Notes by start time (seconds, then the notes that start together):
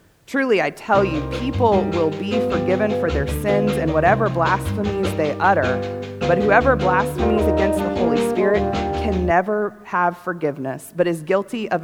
0.93 C2 C4 D#4 A#4 D5, kick, snare
1.14 D#4 A#4 D5, snare
1.32 cross-stick, snare
1.52 G2, kick, snare
1.72 G2 G3 D#4 A#4 D5, kick, snare
1.92 G2, cross-stick, snare
2.11 snare
2.31 B3 F4, kick, snare
2.50 G1 G3, kick, cross-stick, snare
2.69 snare
2.89 B3 F4 G#4, snare
3.08 D2, kick, cross-stick, snare
3.27 D2 D3, kick, snare
3.47 D2 B3 F4 G#4, snare
3.67 cross-stick, snare
3.86 D#4 A#4 D5, kick, snare
4.06 C2 C4, kick, snare
4.25 snare
4.45 D#4 A#4 D5, cross-stick, snare
4.64 G2, kick, snare
4.84 G2 G3, kick, snare
5.03 G2 D#4 A#4 D5, cross-stick, snare
5.24 snare
5.43 kick, snare
5.62 G1 G3 B3 F4 G#4, kick, cross-stick, snare
5.82 snare
6.02 snare
6.21 D2 B3 F4 G#4, kick, cross-stick, snare
6.40 D2 D3, kick, snare
6.59 D2, snare
6.79 B3 F4 G#4, cross-stick, snare
6.99 kick, snare
7.15 D#2 D#3 F4 G4, kick, snare
7.20 G3 F4 A#4 D5
7.37 D#2 D#4, snare
7.57 cross-stick, snare
7.76 G3 D4 F4, kick, snare
7.95 A#1 A#2 A#3, kick, snare
8.14 G3 D4 F4, cross-stick, snare
8.35 G#3, snare
8.53 D#2 G3 D4 F4, kick, snare
8.72 D#2 D#3 G3 D4 F4, kick, cross-stick, snare
8.93 D#2, snare
9.11 snare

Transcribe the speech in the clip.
Truly, I tell you, people will be forgiven for their sins and whatever blasphemies they utter. But whoever blasphemies against the Holy Spirit can never have forgiveness, but is guilty of